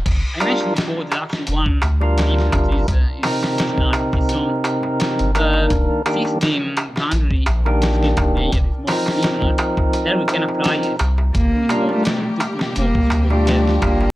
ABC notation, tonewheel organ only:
X:1
M:4/4
L:1/16
Q:"Swing 16ths" 1/4=85
K:Gm
V:1 name="Tonewheel organ"
z2 [G,DFB]2 z6 z [G,DFB]4- [G,DFB] | z2 [C,CEB]12 [E,B,DB]2- | [E,B,DB]2 [E,B,DG]2 z6 z [E,B,DG]4- [E,B,DG] | z2 [F,CEB]12 z2 |
z2 [G,DFB]2 z6 z [G,DFG]4- [G,DFG] |]